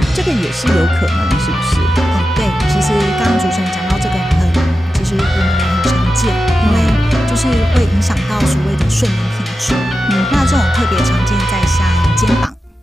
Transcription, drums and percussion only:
0.02 kick loud
0.02 crash loud
0.43 ride medium
0.67 snare loud
0.67 ride medium
1.08 ride medium
1.30 kick loud
1.30 ride medium
1.72 kick loud
1.72 ride medium
1.95 snare loud
1.95 ride medium
2.36 kick loud
2.36 ride medium
2.60 kick loud
2.60 ride medium
3.00 ride medium
3.24 snare loud
3.24 ride medium
3.66 ride medium
3.90 kick loud
3.90 ride loud
4.31 kick loud
4.31 ride medium
4.54 snare loud
4.54 ride medium
4.95 kick loud
4.95 ride medium
5.19 kick loud
5.19 crash loud
5.59 ride medium
5.84 snare loud
5.84 ride medium
6.24 ride medium
6.48 kick loud
6.48 ride medium
6.88 kick loud
6.88 ride medium
7.11 snare loud
7.11 ride medium
7.53 kick loud
7.53 snare soft
7.53 ride medium
7.76 kick loud
7.76 ride medium
8.17 ride medium
8.40 snare loud
8.40 ride medium
8.81 kick loud
8.81 ride medium
9.05 ride medium
9.46 ride medium
9.69 snare loud
9.69 ride medium
10.11 snare soft
10.11 ride medium
10.34 kick loud
10.34 crash medium
10.75 ride medium
10.98 snare loud
10.98 ride loud
11.40 ride medium
11.63 kick medium
11.63 ride loud
12.04 kick loud
12.04 ride medium
12.27 snare medium
12.27 ride medium

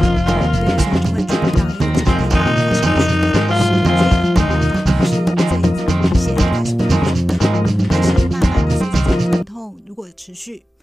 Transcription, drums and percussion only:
0.02 kick medium
0.02 snare soft
0.02 closed hi-hat medium
0.02 high conga soft
0.02 shekere medium
0.16 kick medium
0.16 shekere soft
0.28 snare soft
0.28 closed hi-hat medium
0.28 high conga medium
0.28 shekere medium
0.41 snare soft
0.41 closed hi-hat soft
0.41 shekere soft
0.53 closed hi-hat medium
0.53 high conga soft
0.53 shekere medium
0.67 snare medium
0.67 closed hi-hat soft
0.67 high conga medium
0.67 shekere soft
0.78 kick medium
0.78 open hi-hat medium
0.78 low conga medium
0.78 shekere medium
0.93 snare medium
0.93 closed hi-hat soft
0.93 shekere soft
1.04 closed hi-hat medium
1.04 high conga medium
1.04 shekere loud
1.18 high conga medium
1.18 shekere soft
1.29 closed hi-hat medium
1.29 high conga medium
1.29 shekere medium
1.33 snare medium
1.42 low conga medium
1.42 shekere soft
1.47 snare medium
1.53 kick medium
1.53 low conga medium
1.53 shekere medium
1.58 closed hi-hat medium
1.69 snare soft
1.69 shekere soft
1.80 closed hi-hat medium
1.80 low conga loud
1.80 shekere medium
1.94 snare medium
1.94 closed hi-hat soft
1.94 low conga medium
1.94 shekere soft
2.05 kick medium
2.05 closed hi-hat medium
2.05 high conga soft
2.05 shekere medium
2.19 snare soft
2.19 shekere soft
2.31 kick medium
2.31 closed hi-hat medium
2.31 high conga medium
2.31 shekere medium
2.45 closed hi-hat soft
2.45 shekere soft
2.57 closed hi-hat medium
2.57 high conga soft
2.57 shekere loud
2.71 snare soft
2.71 closed hi-hat soft
2.71 high conga medium
2.71 shekere soft
2.82 open hi-hat medium
2.82 low conga medium
2.82 shekere medium
2.96 snare medium
2.96 closed hi-hat soft
2.96 shekere soft
3.08 closed hi-hat medium
3.08 shekere medium
3.22 closed hi-hat soft
3.22 high conga medium
3.22 shekere soft
3.34 snare medium
3.34 closed hi-hat medium
3.34 shekere medium
3.48 shekere soft
3.60 closed hi-hat medium
3.60 high conga medium
3.60 shekere medium
3.73 snare soft
3.73 high conga medium
3.73 shekere soft
3.85 closed hi-hat medium
3.85 low conga medium
3.85 shekere medium
3.99 snare medium
3.99 closed hi-hat soft
3.99 shekere soft
4.10 kick loud
4.10 closed hi-hat medium
4.10 high conga soft
4.10 shekere medium
4.25 closed hi-hat soft
4.25 shekere soft
4.36 kick medium
4.36 snare soft
4.36 closed hi-hat medium
4.36 high conga loud
4.36 shekere medium
4.50 snare soft
4.50 shekere soft
4.62 closed hi-hat medium
4.62 high conga soft
4.62 shekere medium
4.74 snare soft
4.74 closed hi-hat soft
4.74 high conga medium
4.74 shekere soft
4.86 open hi-hat medium
4.86 high conga medium
4.86 low conga medium
4.86 shekere medium
5.01 snare medium
5.01 closed hi-hat soft
5.01 shekere soft
5.12 closed hi-hat medium
5.12 high conga soft
5.12 shekere medium
5.27 closed hi-hat soft
5.27 high conga medium
5.27 shekere soft
5.38 snare medium
5.38 closed hi-hat medium
5.38 shekere medium
5.51 shekere soft
5.63 closed hi-hat medium
5.63 high conga medium
5.63 shekere medium
5.77 snare soft
5.77 closed hi-hat soft
5.77 shekere soft
5.88 closed hi-hat medium
5.88 low conga medium
5.88 shekere medium
6.02 snare medium
6.02 shekere soft
6.14 kick loud
6.14 closed hi-hat medium
6.14 shekere loud
6.27 shekere soft
6.38 kick medium
6.38 closed hi-hat medium
6.38 high conga loud
6.38 shekere medium
6.54 closed hi-hat soft
6.54 shekere soft
6.65 closed hi-hat medium
6.65 high conga soft
6.65 shekere medium
6.79 snare soft
6.79 closed hi-hat soft
6.79 high conga medium
6.79 shekere soft
6.90 open hi-hat medium
6.90 high conga medium
6.90 low conga medium
6.90 shekere medium
7.04 snare medium
7.04 closed hi-hat soft
7.04 shekere soft
7.15 closed hi-hat medium
7.15 high conga soft
7.15 shekere medium
7.29 snare soft
7.29 closed hi-hat soft
7.29 high conga loud
7.29 shekere soft
7.41 snare medium
7.41 closed hi-hat medium
7.41 shekere medium
7.54 shekere soft
7.65 closed hi-hat medium
7.65 high conga medium
7.65 shekere medium
7.79 snare soft
7.79 high conga medium
7.79 shekere soft
7.90 closed hi-hat medium
7.90 low conga medium
7.90 shekere medium
8.04 snare medium
8.04 closed hi-hat soft
8.04 low conga medium
8.04 shekere soft
8.16 kick medium
8.16 snare soft
8.16 closed hi-hat medium
8.16 high conga soft
8.16 shekere medium
8.31 snare soft
8.31 closed hi-hat soft
8.31 shekere soft
8.42 kick medium
8.42 closed hi-hat medium
8.42 high conga loud
8.42 shekere medium
8.57 kick medium
8.57 shekere soft
8.68 snare soft
8.68 closed hi-hat medium
8.68 high conga soft
8.68 shekere loud
8.80 closed hi-hat soft
8.80 high conga medium
8.80 shekere soft
8.94 open hi-hat medium
8.94 high conga medium
8.94 low conga medium
8.94 shekere medium
9.08 kick medium
9.08 snare medium
9.08 closed hi-hat soft
9.08 shekere soft
9.20 closed hi-hat medium
9.20 high conga soft
9.20 shekere loud
9.33 closed hi-hat soft
9.33 high conga medium
9.33 shekere soft

